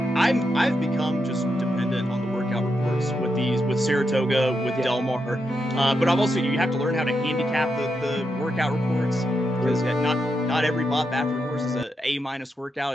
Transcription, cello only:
0.00 1.27 G3 medium
1.26 2.04 F#3 medium
2.02 2.79 G3 medium
2.81 3.19 D3 medium
3.17 3.56 F#3 medium
3.55 4.34 G3 medium
4.33 5.10 A3 medium
5.48 5.88 B3 medium
5.86 6.64 C4 medium
7.01 7.39 B3 medium
7.38 8.18 A3 medium
8.16 9.75 F#3 medium
9.73 10.49 D4 medium

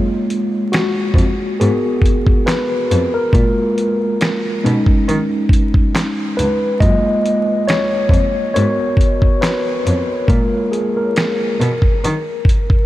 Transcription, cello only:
1.15 1.23 F2 medium
1.61 1.69 G#2 loud
2.91 2.99 F2 medium
3.33 3.42 A#2 medium
4.65 4.73 B2 medium
5.08 5.16 D#3 loud
6.39 6.47 C#2 medium
6.81 6.89 F#2 medium
8.10 8.18 F2 medium
8.56 8.64 G#2 loud
9.86 9.94 F2 medium
10.29 10.37 A#2 medium
11.60 11.68 B2 medium
12.04 12.12 D#3 loud

